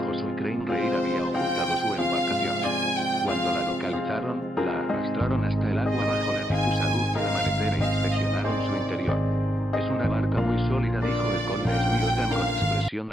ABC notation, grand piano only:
X:1
M:4/4
L:1/8
Q:1/4=93
K:Ablyd
V:1 name="Grand piano"
[CFAf] z [CFAf] z [CFAf] z [CFAf] z | [CFAd] z [CFAf] z [CFAf] z [CFAB] [CEAe]- | [CEAe] z [CEAe] z [CEAf] z [CEAB] z | [CEAe] z [CEAc] z [CEAd] z [CEAe] z |
[DFBf] z [DFBd] z [_D=DFBf] z [DFBg] z |]
V:2 name="Grand piano" clef=bass
A,,2 z4 z A,,- | A,,2 z4 z A,,- | A,,2 z4 z A,- | A,2 z6 |
B,,3 z4 z |]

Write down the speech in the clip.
Josué Crane Reir había ocultado su embarcación. Cuando la localizaron, la arrastraron hasta el agua bajo la difusa luz del amanecer e inspeccionaron su interior. Es una barca muy sólida, dijo el conde Smiorgan con expresión